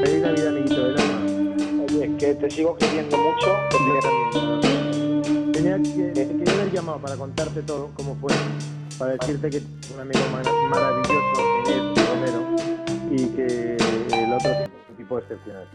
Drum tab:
HH |xxxxxxxxxxxx|xxxxxxxxxxxx|xxxxxxxxxxxx|xxxxxxxxxxxx|
SD |---o-o---o--|---o-o---o--|---o-----o--|---o-o---o--|
BD |o-----o-----|o-----o-----|o-----o-----|o-----o-----|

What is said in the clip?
Feliz Navidad, amiguito del alma. Oye, que te sigo queriendo mucho. Que Yo también, a la. Tenía que, te quería haber llamado para contarte todo, cómo fue, para decirte que es un amigo maravilloso, Ened Romero, y que el otro tipo, un tipo excepcional.